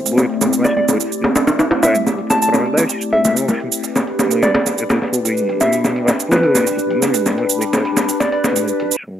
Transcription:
Already playing: A3 C4 E4 G4
0.06 D5, closed hi-hat, shaker
0.18 snare, shaker
0.30 closed hi-hat
0.41 snare, shaker
0.53 closed hi-hat, shaker
0.65 D5, snare, shaker
0.77 D5, closed hi-hat
0.88 snare, shaker
1.00 closed hi-hat, shaker
1.12 shaker
1.24 snare, closed hi-hat
1.36 snare, closed hi-hat, shaker
1.47 snare, closed hi-hat, shaker
1.59 snare, closed hi-hat, shaker
1.71 snare, closed hi-hat
1.83 E5, snare, closed hi-hat, shaker
1.95 closed hi-hat, shaker
2.07 snare, shaker
2.18 closed hi-hat
2.30 A5, snare, shaker
2.42 A5, closed hi-hat, shaker
2.54 snare, shaker
2.66 closed hi-hat
2.78 snare, shaker
2.89 closed hi-hat, shaker
3.01 shaker
3.13 E5, closed hi-hat
3.25 E5, snare, shaker
3.37 closed hi-hat, shaker
3.48 snare, shaker
3.60 closed hi-hat
3.72 shaker
3.83 D4 B4, closed hi-hat, shaker
3.96 snare, shaker
4.07 closed hi-hat
4.19 snare, shaker
4.31 closed hi-hat, shaker
4.43 D5, snare, shaker
4.54 D5, snare, closed hi-hat
4.66 snare, shaker
4.78 closed hi-hat, shaker
4.90 snare, closed hi-hat, shaker
5.02 snare
5.13 closed hi-hat, shaker
5.25 closed hi-hat, shaker
5.37 shaker
5.49 closed hi-hat
5.61 E5, snare, shaker
5.73 closed hi-hat, shaker
5.84 snare, shaker
5.96 closed hi-hat
6.08 snare, shaker
6.20 closed hi-hat, shaker
6.31 B4, snare, shaker
6.43 closed hi-hat
6.55 snare, shaker
6.67 closed hi-hat, shaker
6.79 shaker
6.90 closed hi-hat
7.02 snare, shaker
7.14 closed hi-hat, shaker
7.26 snare, shaker
7.38 closed hi-hat
7.49 shaker
7.61 closed hi-hat, shaker
7.73 snare, shaker
7.85 closed hi-hat
7.97 snare, shaker
8.09 closed hi-hat, shaker
8.20 D5, snare, shaker
8.32 D5, closed hi-hat
8.44 snare, shaker
8.56 closed hi-hat, shaker
8.68 shaker
8.80 closed hi-hat
8.91 shaker

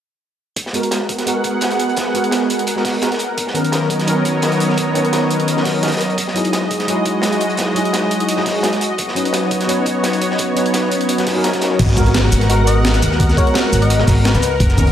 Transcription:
0.56 B3 G#4 A#4 F#5, kick, closed hi-hat
0.66 snare
0.73 G#3 B3 F#4 A#4, closed hi-hat
0.83 closed hi-hat
0.91 snare, closed hi-hat
1.09 kick, closed hi-hat
1.18 snare, closed hi-hat
1.26 G#3 B3 F#4 A#4, closed hi-hat
1.44 kick, closed hi-hat
1.61 snare, closed hi-hat
1.70 closed hi-hat
1.79 closed hi-hat
1.89 closed hi-hat
1.97 kick, snare, closed hi-hat
2.13 G#3 B3 F#4 A#4, closed hi-hat
2.24 closed hi-hat
2.31 snare, closed hi-hat
2.50 closed hi-hat
2.59 closed hi-hat
2.67 closed hi-hat
2.76 G#3 B3 F#4 A#4, snare
2.85 kick, snare, closed hi-hat, open hi-hat
3.02 G#3 B3 F#4 A#4, snare, closed hi-hat
3.12 snare, closed hi-hat
3.19 closed hi-hat
3.37 F#3 B3 C#5 D#5, kick, closed hi-hat
3.47 snare
3.53 D#3 B3 C#4 A#4, closed hi-hat
3.64 closed hi-hat
3.72 snare, closed hi-hat
3.90 kick, closed hi-hat
4.00 snare, closed hi-hat
4.06 D#3 B3 C#4 A#4, closed hi-hat
4.25 kick, closed hi-hat
4.42 snare, closed hi-hat
4.52 closed hi-hat
4.60 closed hi-hat
4.69 snare
4.78 kick, closed hi-hat
4.94 D#3 B3 C#4 A#4, closed hi-hat
5.05 closed hi-hat
5.13 snare, closed hi-hat
5.30 closed hi-hat
5.40 closed hi-hat
5.48 closed hi-hat
5.56 D#3 B3 C#4 A#4, snare
5.65 kick, snare, closed hi-hat, open hi-hat
5.82 D#3 B3 C#4 A#4, snare, closed hi-hat
5.87 snare, closed hi-hat
5.92 snare, closed hi-hat
5.97 snare, closed hi-hat
6.01 closed hi-hat
6.10 closed hi-hat
6.18 G#3 F#4, kick, closed hi-hat
6.28 snare
6.34 F#3 D#4 E4 G#4, closed hi-hat
6.44 closed hi-hat
6.53 snare, closed hi-hat
6.71 kick, closed hi-hat
6.79 snare, closed hi-hat
6.87 F#3 D#4 E4 G#4, closed hi-hat
7.05 kick, closed hi-hat
7.22 snare, closed hi-hat
7.32 closed hi-hat
7.40 closed hi-hat
7.50 closed hi-hat
7.57 kick, snare, closed hi-hat
7.74 F#3 D#4 E4 G#4, closed hi-hat
7.85 closed hi-hat
7.93 snare, closed hi-hat
8.11 closed hi-hat
8.20 closed hi-hat
8.29 closed hi-hat
8.36 F#3 D#4 E4 G#4, snare
8.46 kick, snare, closed hi-hat, open hi-hat
8.63 F#3 D#4 E4 G#4, snare, closed hi-hat
8.72 snare, closed hi-hat
8.81 B3 C#5, closed hi-hat
8.98 kick, closed hi-hat
9.08 snare
9.15 F#3 C#4 D#4 B4, closed hi-hat
9.25 closed hi-hat
9.33 snare, closed hi-hat
9.51 kick, closed hi-hat
9.60 snare, closed hi-hat
9.67 F#3 C#4 D#4 B4, closed hi-hat
9.86 kick, closed hi-hat
10.04 snare, closed hi-hat
10.13 closed hi-hat
10.21 closed hi-hat
10.31 snare
10.38 kick, closed hi-hat
10.55 F#3 C#4 D#4 B4, closed hi-hat
10.66 closed hi-hat
10.74 snare, closed hi-hat
10.92 closed hi-hat
11.01 closed hi-hat
11.09 closed hi-hat
11.18 F#3 C#4 D#4 B4, snare, closed hi-hat
11.27 kick, snare, closed hi-hat, open hi-hat
11.34 F#3 C#4 D#4 A#4
11.44 snare, closed hi-hat
11.53 kick, snare, closed hi-hat
11.61 snare, closed hi-hat
11.79 G#1 A#4 F#5, kick, closed hi-hat, crash, impact
11.89 snare, shaker
11.96 G#3 B3 F#4 A#4, kick, closed hi-hat, shaker
12.06 closed hi-hat
12.14 snare, closed hi-hat
12.32 G#1, closed hi-hat, shaker
12.41 snare, closed hi-hat
12.48 G#3 B3 F#4 A#4, closed hi-hat
12.67 D#5, closed hi-hat, shaker
12.85 snare, closed hi-hat
12.94 cross-stick, closed hi-hat, shaker
13.02 D#2, closed hi-hat, shaker
13.11 snare
13.20 kick, closed hi-hat
13.29 snare, shaker
13.36 G#3 B3 F#4 A#4 C#5, kick, closed hi-hat, shaker
13.47 closed hi-hat
13.54 snare, closed hi-hat
13.72 G#1, closed hi-hat, shaker
13.82 D#5, closed hi-hat
13.90 closed hi-hat
13.98 G#3 B3 F#4 A#4, cross-stick, snare
14.07 G#1, kick, snare, closed hi-hat, open hi-hat, shaker
14.24 G#3 B3 F#4 A#4, snare, closed hi-hat
14.34 C#2 B4, snare, closed hi-hat, shaker
14.42 closed hi-hat, shaker
14.60 F#1 D#5 C#6, kick, closed hi-hat
14.69 snare, shaker
14.76 D#3 B3 C#4 A#4, kick, closed hi-hat, shaker
14.87 closed hi-hat

